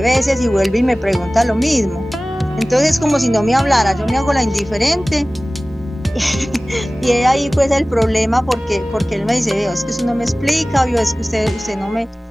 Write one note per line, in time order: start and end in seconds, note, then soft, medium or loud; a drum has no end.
0.00 0.13 D2 loud
0.00 0.96 D3 medium
0.00 0.97 G3 medium
0.00 0.97 A3 medium
0.00 0.98 C4 medium
0.00 0.98 E4 medium
0.00 0.16 A4 medium
0.15 1.10 D2 loud
0.15 0.87 B4 medium
0.15 kick loud
0.15 closed hi-hat soft
0.64 finger snap loud
0.64 closed hi-hat medium
0.87 1.15 A4 medium
1.11 2.14 D2 loud
1.11 2.20 D3 medium
1.11 2.21 G3 medium
1.11 2.22 A3 medium
1.11 2.22 C4 medium
1.11 2.09 A4 medium
1.11 kick medium
1.11 closed hi-hat medium
1.16 2.23 E4 medium
1.41 closed hi-hat soft
1.62 closed hi-hat medium
2.12 2.39 F#2 medium
2.12 2.80 F#4 medium
2.12 closed hi-hat medium
2.38 3.45 D3 medium
2.38 2.88 D3 medium
2.38 3.45 G3 medium
2.38 3.46 A3 medium
2.38 3.47 C4 medium
2.38 kick medium
2.43 3.47 E4 medium
2.61 finger snap loud
2.61 closed hi-hat medium
2.80 3.08 E4 medium
2.89 3.56 A2 loud
2.89 kick medium
3.06 3.11 D#4 medium
3.10 3.57 E4 medium
3.10 closed hi-hat medium
3.57 4.07 D2 loud
3.57 4.89 D3 medium
3.57 4.90 G3 medium
3.57 4.91 A3 medium
3.57 4.91 C4 medium
3.57 4.10 F#4 medium
3.57 kick loud
3.57 closed hi-hat medium
3.62 4.92 E4 medium
4.08 5.03 D2 loud
4.08 5.04 A4 medium
4.08 kick loud
4.08 closed hi-hat soft
4.58 finger snap loud
4.58 closed hi-hat medium
5.05 6.01 D2 loud
5.05 6.14 D3 medium
5.05 6.15 G3 medium
5.05 6.15 A3 medium
5.05 6.16 C4 medium
5.05 kick medium
5.05 closed hi-hat medium
5.10 6.16 F#4 medium
5.35 closed hi-hat soft
5.56 closed hi-hat medium
6.05 7.49 D2 loud
6.05 6.33 A4 medium
6.05 6.32 D5 medium
6.05 kick medium
6.05 closed hi-hat medium
6.32 7.38 D3 medium
6.32 7.39 G3 medium
6.32 7.39 A3 medium
6.32 7.40 C4 medium
6.32 6.53 G4 medium
6.32 6.53 C5 medium
6.32 kick medium
6.36 7.40 F#4 loud
6.54 6.82 F#4 medium
6.54 6.81 B4 medium
6.54 finger snap loud
6.54 closed hi-hat medium
6.82 7.03 E4 medium
6.82 7.02 A4 medium
6.82 7.03 D5 medium
7.03 7.31 C4 medium
7.03 7.31 F#4 medium
7.03 7.31 B4 medium
7.03 closed hi-hat medium
7.32 7.79 D4 medium
7.32 7.79 G4 medium
7.32 7.79 A4 medium
7.50 8.00 D#2 loud
7.50 8.83 D#3 medium
7.50 8.83 G#3 medium
7.50 8.84 A#3 medium
7.50 8.84 C#4 medium
7.50 kick loud
7.50 closed hi-hat medium
7.55 8.85 F4 medium
8.02 8.97 D#2 loud
8.02 kick loud
8.02 closed hi-hat medium
8.51 9.51 A#4 medium
8.51 finger snap loud
8.51 closed hi-hat medium
8.98 10.07 D#3 medium
8.98 10.23 D#3 loud
8.98 10.08 G#3 medium
8.98 10.09 A#3 medium
8.98 10.09 C#4 medium
8.98 kick medium
8.98 closed hi-hat medium
9.03 10.10 F4 medium
9.29 closed hi-hat soft
9.49 10.49 C5 loud
9.49 closed hi-hat medium
9.99 closed hi-hat medium
10.25 10.75 G2 loud
10.25 11.32 D#3 medium
10.25 11.33 A#3 medium
10.25 11.33 C#4 medium
10.25 11.32 G#4 medium
10.25 kick medium
10.30 11.34 G4 medium
10.48 10.97 A#4 loud
10.48 finger snap loud
10.48 closed hi-hat medium
10.76 11.43 D#2 loud
10.76 kick medium
10.97 11.11 A#4 medium
10.97 closed hi-hat medium
11.47 11.96 G#4 medium
11.47 kick loud
11.47 snare medium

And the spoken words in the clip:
veces y vuelve y me pregunta lo mismo. Entonces como si no me hablara, yo me hago la indiferente y ahí pues el problema porque, porque él me dice, veo, es que usted no me explica, veo, es que usted, usted no me...